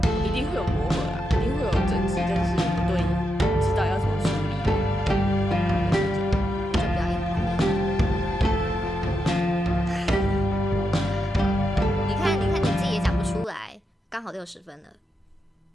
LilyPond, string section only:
\new Staff \with { instrumentName = "String section" } { \time 4/4 \key f \mixolydian \tempo 4 = 72 << { <c'' a''>1 | <d'' f''>1 | <c'' a''>1 | <d'' f''>1 | } \\ { <f' g''>1~ | <f' g''>1~ | <f' g''>1~ | <f' g''>1 | } >> }